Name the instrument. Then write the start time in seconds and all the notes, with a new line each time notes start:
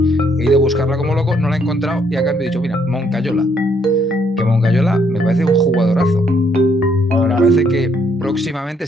marimba
Already playing: F2 D#4
0.20 C3
0.47 G#4
0.75 C3
1.03 A#2
1.31 F3
1.61 D4
1.90 F3
2.18 C5
2.47 F3
2.74 C3
3.02 G3
3.30 D#4
3.57 G3
3.84 A#4
4.11 G3
4.38 A#2
4.65 F3
4.93 G4
5.20 F3
5.47 A#4
5.74 F3
6.01 G#2
6.28 C4
6.55 C4 G4
6.82 G2
7.11 C4
7.38 C4 F4
7.66 C3
7.94 G3
8.23 D#4